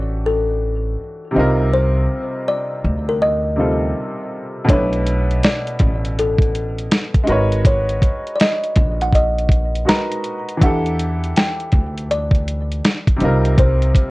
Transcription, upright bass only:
0, 0, Header, 1, 2, 480
1, 0, Start_track
1, 0, Tempo, 740741
1, 1116, Time_signature, 4, 2, 24, 8
1, 9137, End_track
2, 0, Start_track
2, 0, Title_t, "Upright bass"
2, 0, Program_c, 0, 32
2, 0, Note_on_c, 0, 33, 98
2, 614, Note_off_c, 0, 33, 0
2, 883, Note_on_c, 0, 36, 82
2, 1333, Note_off_c, 0, 36, 0
2, 1844, Note_on_c, 0, 38, 96
2, 2534, Note_off_c, 0, 38, 0
2, 3040, Note_on_c, 0, 35, 99
2, 3492, Note_off_c, 0, 35, 0
2, 3760, Note_on_c, 0, 33, 101
2, 4452, Note_off_c, 0, 33, 0
2, 4722, Note_on_c, 0, 32, 90
2, 5173, Note_off_c, 0, 32, 0
2, 5682, Note_on_c, 0, 34, 117
2, 6373, Note_off_c, 0, 34, 0
2, 6882, Note_on_c, 0, 40, 96
2, 7333, Note_off_c, 0, 40, 0
2, 7602, Note_on_c, 0, 38, 102
2, 8293, Note_off_c, 0, 38, 0
2, 8564, Note_on_c, 0, 36, 89
2, 9014, Note_off_c, 0, 36, 0
2, 9137, End_track
0, 0, End_of_file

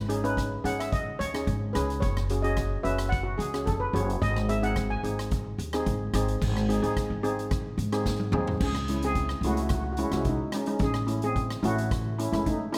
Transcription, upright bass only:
0, 0, Header, 1, 2, 480
1, 0, Start_track
1, 0, Tempo, 549451
1, 1764, Time_signature, 4, 2, 24, 8
1, 11159, End_track
2, 0, Start_track
2, 0, Title_t, "Upright bass"
2, 0, Program_c, 0, 32
2, 0, Note_on_c, 0, 32, 97
2, 483, Note_off_c, 0, 32, 0
2, 561, Note_on_c, 0, 32, 76
2, 989, Note_off_c, 0, 32, 0
2, 1049, Note_on_c, 0, 39, 87
2, 1260, Note_off_c, 0, 39, 0
2, 1286, Note_on_c, 0, 32, 97
2, 1498, Note_off_c, 0, 32, 0
2, 1530, Note_on_c, 0, 37, 86
2, 1740, Note_off_c, 0, 37, 0
2, 1763, Note_on_c, 0, 30, 94
2, 2403, Note_off_c, 0, 30, 0
2, 2485, Note_on_c, 0, 30, 78
2, 2911, Note_off_c, 0, 30, 0
2, 2959, Note_on_c, 0, 37, 90
2, 3174, Note_off_c, 0, 37, 0
2, 3208, Note_on_c, 0, 30, 82
2, 3419, Note_off_c, 0, 30, 0
2, 3436, Note_on_c, 0, 30, 93
2, 3653, Note_off_c, 0, 30, 0
2, 3683, Note_on_c, 0, 32, 104
2, 4323, Note_off_c, 0, 32, 0
2, 4396, Note_on_c, 0, 32, 81
2, 4826, Note_off_c, 0, 32, 0
2, 4878, Note_on_c, 0, 39, 85
2, 5094, Note_off_c, 0, 39, 0
2, 5121, Note_on_c, 0, 32, 89
2, 5335, Note_off_c, 0, 32, 0
2, 5359, Note_on_c, 0, 32, 95
2, 5574, Note_off_c, 0, 32, 0
2, 5603, Note_on_c, 0, 32, 105
2, 5927, Note_off_c, 0, 32, 0
2, 5962, Note_on_c, 0, 44, 79
2, 6178, Note_off_c, 0, 44, 0
2, 6202, Note_on_c, 0, 32, 78
2, 6733, Note_off_c, 0, 32, 0
2, 6793, Note_on_c, 0, 44, 97
2, 7224, Note_off_c, 0, 44, 0
2, 7268, Note_on_c, 0, 39, 109
2, 7488, Note_off_c, 0, 39, 0
2, 7515, Note_on_c, 0, 37, 90
2, 8158, Note_off_c, 0, 37, 0
2, 8221, Note_on_c, 0, 37, 88
2, 8768, Note_off_c, 0, 37, 0
2, 8836, Note_on_c, 0, 36, 78
2, 9055, Note_off_c, 0, 36, 0
2, 9430, Note_on_c, 0, 33, 104
2, 10076, Note_off_c, 0, 33, 0
2, 10157, Note_on_c, 0, 33, 91
2, 10698, Note_off_c, 0, 33, 0
2, 10767, Note_on_c, 0, 30, 78
2, 10981, Note_off_c, 0, 30, 0
2, 11159, End_track
0, 0, End_of_file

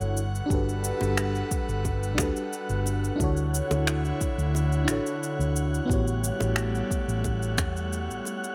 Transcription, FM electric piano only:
0, 0, Header, 1, 2, 480
1, 0, Start_track
1, 0, Key_signature, 2, "major"
1, 0, Tempo, 674157
1, 357, Time_signature, 4, 2, 24, 8
1, 6082, End_track
2, 0, Start_track
2, 0, Title_t, "FM electric piano"
2, 0, Program_c, 0, 5
2, 0, Control_c, 0, 64, 127
2, 0, Note_on_c, 0, 62, 72
2, 0, Note_on_c, 0, 64, 65
2, 0, Note_on_c, 0, 66, 67
2, 0, Note_on_c, 0, 69, 65
2, 0, Note_on_c, 0, 73, 79
2, 96, Note_off_c, 0, 62, 0
2, 99, Note_off_c, 0, 64, 0
2, 103, Note_off_c, 0, 66, 0
2, 106, Note_off_c, 0, 69, 0
2, 110, Note_off_c, 0, 73, 0
2, 127, Control_c, 0, 64, 0
2, 256, Control_c, 0, 64, 127
2, 327, Note_on_c, 0, 62, 86
2, 342, Note_on_c, 0, 66, 75
2, 357, Note_on_c, 0, 67, 72
2, 372, Note_on_c, 0, 69, 74
2, 386, Note_on_c, 0, 71, 96
2, 1515, Note_off_c, 0, 62, 0
2, 1522, Note_off_c, 0, 66, 0
2, 1529, Note_off_c, 0, 67, 0
2, 1530, Note_on_c, 0, 62, 77
2, 1537, Note_off_c, 0, 69, 0
2, 1544, Note_off_c, 0, 71, 0
2, 1545, Note_on_c, 0, 66, 69
2, 1559, Note_on_c, 0, 67, 68
2, 1574, Note_on_c, 0, 69, 69
2, 1588, Note_on_c, 0, 71, 88
2, 2236, Note_off_c, 0, 62, 0
2, 2243, Note_off_c, 0, 66, 0
2, 2248, Note_on_c, 0, 62, 86
2, 2250, Note_off_c, 0, 67, 0
2, 2258, Note_off_c, 0, 69, 0
2, 2263, Note_on_c, 0, 64, 79
2, 2265, Note_off_c, 0, 71, 0
2, 2277, Note_on_c, 0, 66, 76
2, 2286, Control_c, 0, 64, 0
2, 2291, Note_on_c, 0, 69, 76
2, 2305, Note_on_c, 0, 73, 96
2, 2391, Control_c, 0, 64, 127
2, 3435, Note_off_c, 0, 62, 0
2, 3442, Note_off_c, 0, 64, 0
2, 3449, Note_off_c, 0, 66, 0
2, 3450, Note_on_c, 0, 62, 76
2, 3456, Note_off_c, 0, 69, 0
2, 3464, Note_off_c, 0, 73, 0
2, 3464, Note_on_c, 0, 64, 68
2, 3478, Note_on_c, 0, 66, 65
2, 3492, Note_on_c, 0, 69, 66
2, 3505, Note_on_c, 0, 73, 86
2, 4156, Note_off_c, 0, 62, 0
2, 4163, Note_off_c, 0, 64, 0
2, 4169, Note_on_c, 0, 59, 82
2, 4170, Note_off_c, 0, 66, 0
2, 4177, Note_off_c, 0, 69, 0
2, 4182, Note_on_c, 0, 64, 73
2, 4184, Note_off_c, 0, 73, 0
2, 4198, Note_on_c, 0, 66, 75
2, 4207, Control_c, 0, 64, 0
2, 4211, Note_on_c, 0, 67, 77
2, 4226, Note_on_c, 0, 73, 90
2, 4313, Control_c, 0, 64, 127
2, 5355, Note_off_c, 0, 59, 0
2, 5362, Note_off_c, 0, 64, 0
2, 5370, Note_off_c, 0, 66, 0
2, 5376, Note_off_c, 0, 67, 0
2, 5384, Note_off_c, 0, 73, 0
2, 6082, End_track
0, 0, End_of_file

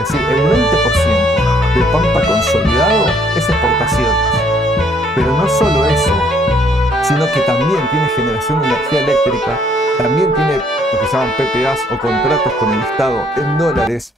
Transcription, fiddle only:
0, 0, Header, 1, 2, 480
1, 0, Start_track
1, 0, Tempo, 427046
1, 109, Time_signature, 2, 2, 24, 8
1, 15593, End_track
2, 0, Start_track
2, 0, Title_t, "Fiddle"
2, 0, Program_c, 0, 110
2, 137, Note_on_c, 0, 69, 85
2, 423, Note_on_c, 0, 73, 93
2, 440, Note_off_c, 0, 69, 0
2, 618, Note_on_c, 0, 74, 105
2, 634, Note_off_c, 0, 73, 0
2, 1077, Note_on_c, 0, 73, 106
2, 1094, Note_off_c, 0, 74, 0
2, 1541, Note_on_c, 0, 71, 97
2, 1558, Note_off_c, 0, 73, 0
2, 1822, Note_on_c, 0, 69, 86
2, 1838, Note_off_c, 0, 71, 0
2, 2024, Note_on_c, 0, 71, 96
2, 2041, Note_off_c, 0, 69, 0
2, 2290, Note_on_c, 0, 73, 97
2, 2307, Note_off_c, 0, 71, 0
2, 2511, Note_on_c, 0, 76, 109
2, 2528, Note_off_c, 0, 73, 0
2, 2773, Note_on_c, 0, 73, 96
2, 2790, Note_off_c, 0, 76, 0
2, 2977, Note_off_c, 0, 73, 0
2, 2995, Note_on_c, 0, 74, 95
2, 3258, Note_on_c, 0, 76, 97
2, 3275, Note_off_c, 0, 74, 0
2, 3460, Note_on_c, 0, 74, 94
2, 3477, Note_off_c, 0, 76, 0
2, 3954, Note_on_c, 0, 69, 92
2, 3971, Note_off_c, 0, 74, 0
2, 4423, Note_off_c, 0, 69, 0
2, 4433, Note_on_c, 0, 74, 90
2, 4925, Note_on_c, 0, 73, 91
2, 4942, Note_off_c, 0, 74, 0
2, 5398, Note_on_c, 0, 71, 90
2, 5415, Note_off_c, 0, 73, 0
2, 5659, Note_on_c, 0, 69, 77
2, 5676, Note_off_c, 0, 71, 0
2, 5853, Note_on_c, 0, 71, 83
2, 5870, Note_off_c, 0, 69, 0
2, 6132, Note_on_c, 0, 73, 97
2, 6149, Note_off_c, 0, 71, 0
2, 6317, Note_off_c, 0, 73, 0
2, 6324, Note_on_c, 0, 76, 98
2, 6619, Note_on_c, 0, 74, 86
2, 6636, Note_off_c, 0, 76, 0
2, 6834, Note_on_c, 0, 71, 96
2, 6851, Note_off_c, 0, 74, 0
2, 7090, Note_on_c, 0, 73, 85
2, 7107, Note_off_c, 0, 71, 0
2, 7311, Note_on_c, 0, 71, 90
2, 7328, Note_off_c, 0, 73, 0
2, 7761, Note_off_c, 0, 71, 0
2, 7768, Note_on_c, 0, 67, 90
2, 7980, Note_on_c, 0, 76, 57
2, 7997, Note_off_c, 0, 67, 0
2, 8049, Note_on_c, 0, 74, 99
2, 8066, Note_off_c, 0, 76, 0
2, 8269, Note_on_c, 0, 73, 102
2, 8285, Note_off_c, 0, 74, 0
2, 8549, Note_on_c, 0, 71, 84
2, 8566, Note_off_c, 0, 73, 0
2, 8743, Note_on_c, 0, 69, 94
2, 8760, Note_off_c, 0, 71, 0
2, 9495, Note_off_c, 0, 69, 0
2, 9697, Note_on_c, 0, 69, 89
2, 9777, Note_on_c, 0, 71, 72
2, 9794, Note_off_c, 0, 69, 0
2, 9839, Note_on_c, 0, 69, 81
2, 9855, Note_off_c, 0, 71, 0
2, 9971, Note_off_c, 0, 69, 0
2, 9977, Note_on_c, 0, 74, 91
2, 10163, Note_off_c, 0, 74, 0
2, 10194, Note_on_c, 0, 73, 95
2, 10443, Note_off_c, 0, 73, 0
2, 10465, Note_on_c, 0, 71, 90
2, 10589, Note_on_c, 0, 67, 72
2, 10606, Note_off_c, 0, 71, 0
2, 10676, Note_on_c, 0, 69, 99
2, 10693, Note_off_c, 0, 67, 0
2, 11425, Note_off_c, 0, 69, 0
2, 11641, Note_on_c, 0, 67, 89
2, 11820, Note_off_c, 0, 67, 0
2, 11827, Note_on_c, 0, 76, 52
2, 11910, Note_on_c, 0, 74, 90
2, 11927, Note_off_c, 0, 76, 0
2, 12116, Note_on_c, 0, 73, 96
2, 12133, Note_off_c, 0, 74, 0
2, 12397, Note_on_c, 0, 71, 83
2, 12414, Note_off_c, 0, 73, 0
2, 12602, Note_on_c, 0, 69, 96
2, 12619, Note_off_c, 0, 71, 0
2, 13352, Note_off_c, 0, 69, 0
2, 13548, Note_on_c, 0, 66, 82
2, 13826, Note_on_c, 0, 74, 78
2, 13843, Note_off_c, 0, 66, 0
2, 13930, Note_on_c, 0, 73, 71
2, 13947, Note_off_c, 0, 74, 0
2, 14044, Note_on_c, 0, 71, 84
2, 14061, Note_off_c, 0, 73, 0
2, 14304, Note_on_c, 0, 69, 75
2, 14321, Note_off_c, 0, 71, 0
2, 14409, Note_on_c, 0, 67, 75
2, 14426, Note_off_c, 0, 69, 0
2, 15132, Note_off_c, 0, 67, 0
2, 15477, Note_on_c, 0, 67, 91
2, 15593, Note_off_c, 0, 67, 0
2, 15593, End_track
0, 0, End_of_file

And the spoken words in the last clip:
Es decir, el 20% de Pampa consolidado es exportaciones. Pero no solo eso, sino que también tiene generación de energía eléctrica, también tiene lo que se llaman PPAs o contratos con el Estado en dólares